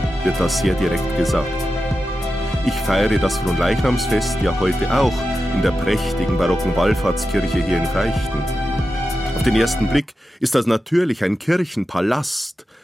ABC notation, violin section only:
X:1
M:4/4
L:1/8
Q:1/4=96
K:Em
V:1 name="Violin section"
e2 c4- c e- | e g2 g f e f2 | e2 B4- B e- | e g2 g f4 |]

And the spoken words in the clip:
wird das sehr direkt gesagt. Ich feiere das Fronleichnamsfest ja heute auch in der prächtigen barocken Wallfahrtskirche hier in Feichten. Auf den ersten Blick ist das natürlich ein Kirchenpalast